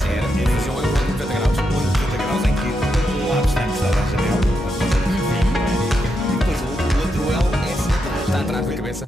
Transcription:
Already playing: slap bass D#2, analog synth pad C#5 D#6, clean electric guitar D#5
0.09 analog polysynth F#3 C#4 D#4 C#5, muted clean electric guitar stroke
0.21 slap bass C#2, clean electric guitar C#5, open hi-hat
0.34 closed hi-hat, high conga
0.46 slap bass G#1, analog polysynth G#3 B3 D#4 F#4 A#4, clean electric guitar B3 F#4 A#4, analog synth pad A#4, kick, closed hi-hat
0.59 closed hi-hat
0.70 open hi-hat
0.83 slap bass G#1, analog polysynth G#3 B3 D#4 F#4 A#4, clean electric guitar B3 F#4 A#4, cross-stick
0.95 kick, clap
1.08 closed hi-hat, high conga
1.20 analog polysynth G#3 B3 D#4 F#4 A#4, open hi-hat
1.34 slap bass G#2
1.45 slap bass G#1, muted clean electric guitar stroke, kick, closed hi-hat
1.58 analog polysynth G#3 B3 D#4 F#4 A#4, clean electric guitar B3 F#4 A#4
1.70 open hi-hat, high conga
1.83 slap bass F#2, muted clean electric guitar stroke
1.94 analog polysynth G#3 B3 D#4 F#4 A#4, muted clean electric guitar stroke, kick, clap, closed hi-hat
2.07 slap bass G#2, muted clean electric guitar stroke, cross-stick
2.19 analog polysynth G#3 C#4 D#4 F#4 B4, clean electric guitar D#4 F#4 B4, analog synth pad B4 F#5 D#6, open hi-hat
2.32 closed hi-hat, high conga
2.44 slap bass C#2, analog polysynth G#3 C#4 D#4 F#4, kick, closed hi-hat
2.57 clap, closed hi-hat
2.69 open hi-hat
2.82 slap bass C#2, analog polysynth G#3 C#4 D#4 F#4 B4, clean electric guitar D#4 F#4 B4, cross-stick
2.94 kick, clap, closed hi-hat
3.08 closed hi-hat, high conga
3.18 analog polysynth G#3 C#4 D#4 F#4 B4, muted slap bass stroke, open hi-hat
3.32 slap bass C#3
3.43 muted clean electric guitar stroke, kick, closed hi-hat
3.56 slap bass A#2, analog polysynth G#3 C#4 D#4 F#4 B4, clean electric guitar D#4 F#4 B4
3.68 open hi-hat, high conga
3.81 slap bass F#2, muted clean electric guitar stroke
3.93 slap bass C#2, analog polysynth C#4 D#4 F#4, muted clean electric guitar stroke, kick, clap, closed hi-hat
4.06 muted clean electric guitar stroke
4.18 slap bass A#1, analog polysynth G#3 A#3 C#4 F4 A#4, clean electric guitar C#4 G#4 A#4, analog synth pad A#4 G#5 C#6, open hi-hat
4.31 closed hi-hat, high conga
4.42 slap bass A#1, analog polysynth G#3 A#3 C#4 F4 A#4, kick, closed hi-hat
4.55 closed hi-hat
4.69 open hi-hat
4.80 slap bass A#1, analog polysynth G#3 A#3 C#4 F4 A#4, clean electric guitar C#4 G#4 A#4, cross-stick
4.92 kick, clap, closed hi-hat
5.05 closed hi-hat, high conga
5.17 analog polysynth G#3 A#3 C#4 F4 A#4, open hi-hat
5.30 slap bass A#2
5.42 slap bass A#1, muted clean electric guitar stroke, kick, closed hi-hat
5.55 analog polysynth G#3 A#3 C#4 F4 A#4, clean electric guitar C#4 G#4 A#4
5.67 open hi-hat, high conga
5.80 slap bass G#2, muted clean electric guitar stroke
5.91 analog polysynth G#3 A#3 C#4 F4 A#4, muted clean electric guitar stroke, kick, clap, closed hi-hat
6.04 slap bass A#2, muted clean electric guitar stroke, cross-stick
6.16 analog polysynth G#3 A#3 C#4 F4 A#4, open hi-hat
6.29 closed hi-hat, high conga
6.41 slap bass D#2, analog polysynth F#3 C#4 D#4 A#4 F5, clean electric guitar D#4 F#4 C#5, analog synth pad C#5 D#6, kick, closed hi-hat
6.54 clap, closed hi-hat
6.67 open hi-hat
6.79 slap bass D#2, analog polysynth F#3 C#4 D#4 F4 A#4, clean electric guitar D#4 F#4 C#5, cross-stick
6.91 kick, clap, closed hi-hat
7.04 closed hi-hat, high conga
7.16 analog polysynth G#3 C#4 D#4 F#4 A#4, muted slap bass stroke, open hi-hat, low conga
7.29 slap bass A#1
7.40 analog synth pad A#4 G#5, muted clean electric guitar stroke, kick, closed hi-hat
7.53 slap bass F#1, analog polysynth G#3 C#4 D#4 F#4 A#4, clean electric guitar D#4 G#4 A#4, closed hi-hat
7.65 analog polysynth G#3 C#4 D#4 F#4 C#5, open hi-hat, high conga
7.78 slap bass A#1, muted clean electric guitar stroke, cross-stick, closed hi-hat
7.90 muted clean electric guitar stroke, kick, clap, closed hi-hat
8.02 analog polysynth G#3 C#4 D#4 F#4 C#5, muted clean electric guitar stroke, closed hi-hat
8.15 muted slap bass stroke, open hi-hat
8.28 slap bass F#2, closed hi-hat, high conga
8.39 analog polysynth G#3 B3 D#4 F#4 A#4, analog synth pad G#3 B3 F#4 A#5, impact
8.77 analog polysynth G#3 B3 D#4 F#4 A#4

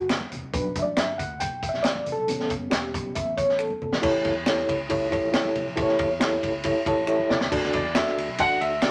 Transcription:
0.00 fingered electric bass F#1
0.09 finger snap, snare, closed hi-hat
0.21 high conga
0.32 fingered electric bass E1, closed hi-hat, muted conga, low conga
0.43 fingered electric bass C2
0.53 fingered electric bass B1, reed electric piano F#3 G3 D4 B4, kick, closed hi-hat, muted conga, low conga
0.75 fingered electric bass A1, reed electric piano E5, kick, closed hi-hat, high conga
0.82 reed electric piano D5
0.97 fingered electric bass G1, reed electric piano E5, finger snap, snare, closed hi-hat, muted conga, high conga
1.18 fingered electric bass D2, reed electric piano F#5, kick, closed hi-hat, muted conga, low conga
1.40 fingered electric bass B1, reed electric piano G5, kick, closed hi-hat, muted conga, high conga
1.63 kick, closed hi-hat
1.69 reed electric piano E5
1.74 fingered electric bass B1, snare
1.83 fingered electric bass A1, reed electric piano D5, finger snap, snare, closed hi-hat
1.95 high conga
2.06 closed hi-hat, low conga
2.12 reed electric piano A4
2.17 fingered electric bass B1
2.27 fingered electric bass A1, reed electric piano G3 B3 C#4, closed hi-hat, muted conga, low conga
2.40 snare
2.50 fingered electric bass F#1, kick, closed hi-hat, high conga
2.70 fingered electric bass E1, reed electric piano G4, finger snap, snare, closed hi-hat, high conga
2.94 fingered electric bass B1, kick, closed hi-hat, muted conga, low conga
3.15 fingered electric bass A1, reed electric piano E5, kick, closed hi-hat, muted conga, high conga
3.37 reed electric piano C#5, kick, closed hi-hat
3.49 fingered electric bass A1, snare
3.59 reed electric piano A4, finger snap
3.70 high conga
3.82 fingered electric bass G1, muted conga, low conga
3.92 fingered electric bass A#1, snare
4.02 fingered electric bass A1, reed electric piano E4 G4 A4 C#5, kick, crash, muted conga, low conga
4.25 fingered electric bass E2, kick, ride, muted conga, high conga
4.46 reed electric piano E4 G4 A4 C#5, finger snap, snare, ride, high conga
4.58 snare
4.69 fingered electric bass C#2, kick, ride, muted conga
4.89 fingered electric bass C#2, reed electric piano E4 G4 A4 C#5, kick, ride, muted conga, high conga
5.11 reed electric piano E4 G4 A4 C#5, kick, ride, muted conga
5.24 fingered electric bass A1
5.32 reed electric piano E4 G4 A4 C#5, finger snap, snare, ride
5.45 high conga
5.55 fingered electric bass B1, ride, low conga
5.67 fingered electric bass A#1
5.76 fingered electric bass A1, reed electric piano E4 G4 A4 C5, kick, ride, muted conga, low conga
5.82 reed electric piano C#5
5.88 snare
5.99 fingered electric bass E2, kick, ride, muted conga, high conga
6.20 reed electric piano E4 G4 A4 C#5, finger snap, snare, ride, muted conga, high conga
6.43 fingered electric bass C#2, kick, ride, muted conga
6.64 reed electric piano E4 G4 A4 C#5, kick, ride, muted conga, high conga
6.86 fingered electric bass C#2, reed electric piano E4 G4 A4 C#5 A5, kick, ride, muted conga
6.97 fingered electric bass A1
7.07 reed electric piano E4 G4 A4 C#5 E5, finger snap, muted conga
7.19 high conga
7.30 fingered electric bass B1, grand piano D5, snare, muted conga, low conga
7.41 fingered electric bass D#2, snare
7.51 fingered electric bass D2, reed electric piano D4 F#4 A4 D5, kick, crash, muted conga, low conga
7.63 snare
7.73 fingered electric bass E2, grand piano D5, kick, ride, muted conga, high conga
7.95 reed electric piano D4 F#4 A4 D5, grand piano E5, finger snap, snare, ride, muted conga, high conga
8.07 snare
8.18 fingered electric bass D2, ride
8.28 fingered electric bass B1
8.38 fingered electric bass A1, reed electric piano D4 F#4 A4 D5, grand piano F#5, kick, ride, high conga
8.61 fingered electric bass D2, grand piano E5, ride, muted conga
8.82 fingered electric bass B1, reed electric piano D4 F#4 A4 D5, grand piano D5, finger snap, snare, ride

